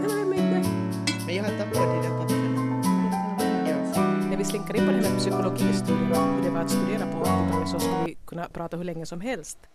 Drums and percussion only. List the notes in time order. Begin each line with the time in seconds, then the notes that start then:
0.09 shaker
0.37 shaker
0.63 shaker
0.92 shaker
1.19 shaker
1.48 shaker
1.74 shaker
2.02 shaker
2.29 shaker
2.57 shaker
2.83 shaker
3.12 shaker
3.39 shaker
3.67 shaker
3.93 shaker
4.21 shaker
4.48 shaker
4.76 shaker
5.03 shaker
5.31 shaker
5.58 shaker
5.86 shaker
6.14 shaker
6.43 shaker
6.70 shaker
6.98 shaker
7.25 shaker
7.52 shaker
7.79 shaker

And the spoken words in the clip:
Nej, men, inte. men jag har tappat de där papprena. Jag vet inte heller var mina ja. finns. När vi slinkar in på det här med psykologistudier och hur det var att studera på 80-talet så skulle vi kunna prata hur länge som helst.